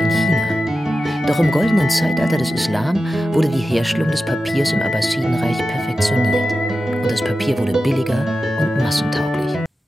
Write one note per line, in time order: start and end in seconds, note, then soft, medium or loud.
0.00 0.64 A2 medium
0.00 0.24 E3 medium
0.00 0.69 E5 loud
0.14 0.42 A3 medium
0.32 0.61 A4 medium
0.50 0.68 E4 medium
0.67 1.39 D3 medium
0.67 0.78 F#5 medium
0.76 0.85 G#5 medium
0.84 1.15 A3 medium
0.84 0.94 F#5 medium
0.92 1.00 G#5 medium
0.99 1.09 F#5 medium
1.05 1.35 A4 medium
1.05 1.18 G#5 medium
1.17 1.44 F#5 loud
1.24 1.42 D4 medium
1.42 2.89 E3 medium
1.42 2.93 E5 medium
1.63 1.91 A3 medium
1.80 2.09 A4 medium
2.01 2.29 B3 medium
2.17 2.47 A3 medium
2.37 2.66 B3 medium
2.57 2.86 A4 medium
2.75 2.93 B3 medium
2.95 3.70 E3 medium
3.13 3.44 G#3 medium
3.32 3.64 G#4 medium
3.52 3.71 E4 medium
3.70 5.91 A2 medium
3.70 4.49 C#5 medium
3.91 4.21 A3 medium
4.09 4.39 A4 medium
4.28 4.58 E4 medium
4.47 4.77 E3 medium
4.47 5.24 E5 medium
4.66 4.96 A3 medium
4.86 5.15 A4 medium
5.03 5.33 E4 medium
5.22 5.52 E3 medium
5.22 5.96 F#5 medium
5.42 5.71 A3 medium
5.59 5.88 A4 medium
5.78 5.96 E4 medium
5.97 8.05 G#2 medium
5.97 6.71 E5 loud
6.16 6.44 B3 medium
6.33 6.61 B4 medium
6.50 6.79 E4 medium
6.69 6.97 G#3 medium
6.69 7.74 B4 medium
6.87 7.14 B3 medium
7.05 7.32 B4 medium
7.21 7.49 E4 medium
7.39 7.67 G#3 medium
7.57 7.84 B3 medium
7.74 8.02 B4 medium
7.92 8.09 E4 medium
8.09 8.78 A2 medium
8.09 8.83 C#5 loud
8.26 8.55 A3 medium
8.43 8.72 A4 medium
8.61 8.79 E4 medium
8.80 9.52 D3 medium
8.80 9.56 D5 medium
8.97 9.27 A3 medium
9.15 9.46 A4 medium
9.34 9.54 F#4 medium
9.54 9.66 E3 medium
9.54 9.66 B4 medium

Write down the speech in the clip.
in China. Doch im goldenen Zeitalter des Islam wurde die Herstellung des Papiers im Abbasidenreich perfektioniert. Und das Papier wurde billiger und massentauglich.